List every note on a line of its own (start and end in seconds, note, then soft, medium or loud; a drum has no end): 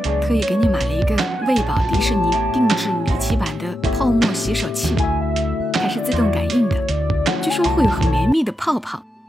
0.00 1.89 F#3 medium
0.00 1.91 G#3 soft
0.00 1.88 B3 medium
0.00 1.90 D4 soft
0.00 1.92 B4 medium
0.00 0.39 D5 medium
0.00 1.95 E5 soft
0.04 0.39 C#2 medium
0.04 0.19 D4 medium
0.04 0.20 G#4 medium
0.04 0.20 C#5 medium
0.04 closed hi-hat medium
0.42 0.82 C#5 medium
0.42 closed hi-hat medium
0.63 kick medium
0.81 1.14 B1 medium
0.81 1.21 D5 medium
0.81 closed hi-hat medium
1.02 kick medium
1.19 1.41 F#5 medium
1.19 snare medium
1.19 clap medium
1.19 closed hi-hat medium
1.42 1.56 G#5 medium
1.56 1.91 A#1 medium
1.56 1.68 D4 medium
1.56 1.68 G#4 medium
1.56 1.69 C#5 medium
1.56 2.99 A5 loud
1.56 closed hi-hat medium
1.77 kick medium
1.77 snare soft
1.90 2.48 A1 medium
1.90 3.78 A2 medium
1.90 3.79 A3 soft
1.90 kick medium
1.94 3.80 B3 medium
1.94 3.81 G4 medium
1.94 closed hi-hat medium
1.99 2.04 B4 soft
2.06 3.86 C#5 medium
2.32 2.68 E4 medium
2.32 2.68 G4 medium
2.32 2.68 C#5 medium
2.32 closed hi-hat medium
2.55 muted fingered electric bass stroke soft
2.70 snare medium
2.70 clap medium
2.70 closed hi-hat medium
2.99 3.81 G#5 loud
3.08 3.42 A1 medium
3.08 3.31 E4 medium
3.08 3.32 G4 medium
3.08 3.32 C#5 medium
3.08 kick medium
3.08 closed hi-hat medium
3.30 kick medium
3.46 muted clean electric guitar stroke soft
3.46 closed hi-hat medium
3.82 4.18 G1 medium
3.82 4.97 A2 medium
3.82 4.95 A3 medium
3.82 4.98 B3 soft
3.82 3.99 E4 medium
3.82 3.99 G4 medium
3.82 4.99 G4 medium
3.82 3.99 C#5 medium
3.82 kick medium
3.82 closed hi-hat medium
3.87 4.99 E5 medium
4.22 snare loud
4.22 clap medium
4.22 closed hi-hat medium
4.45 4.59 A1 medium
4.60 closed hi-hat medium
4.83 4.98 D#2 medium
4.83 snare soft
4.94 5.52 D2 medium
4.94 7.20 D3 medium
4.94 7.21 A3 medium
4.94 kick medium
4.98 7.22 E4 medium
4.98 7.23 F#4 medium
4.98 5.19 G#5 medium
4.98 closed hi-hat medium
5.04 7.24 E5 medium
5.21 5.71 E5 medium
5.36 closed hi-hat medium
5.59 muted fingered electric bass stroke soft
5.74 5.99 F#5 medium
5.74 muted clean electric guitar stroke soft
5.74 snare medium
5.74 clap medium
5.74 closed hi-hat medium
5.98 6.54 D5 medium
6.12 6.46 E2 medium
6.12 6.35 E4 medium
6.12 6.35 F#4 medium
6.12 6.35 C#5 medium
6.12 closed hi-hat medium
6.50 6.92 C#5 medium
6.50 closed hi-hat medium
6.71 kick medium
6.89 7.22 D2 medium
6.89 7.29 D5 medium
6.89 closed hi-hat medium
7.10 kick medium
7.24 8.01 D3 soft
7.24 8.01 A3 soft
7.24 8.02 E4 soft
7.24 8.03 F#4 soft
7.24 7.52 F#5 medium
7.24 snare loud
7.24 clap medium
7.24 closed hi-hat medium
7.29 8.03 C#5 medium
7.50 7.67 G#5 loud
7.64 7.98 C2 medium
7.64 7.75 E4 medium
7.64 7.75 F#4 medium
7.64 7.76 C#5 medium
7.64 8.32 A5 loud
7.64 closed hi-hat medium
7.84 kick medium
7.84 snare soft
7.97 8.32 B2 medium
7.97 8.32 B3 medium
7.97 kick medium
8.02 8.32 B1 medium
8.02 8.32 D#4 medium
8.02 8.32 A4 soft
8.02 closed hi-hat medium
8.07 8.32 C#5 medium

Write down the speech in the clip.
特意给你买了一个喂宝迪士尼定制米奇版的泡沫洗手器，它是自动感应的，据说会有很绵密的泡泡，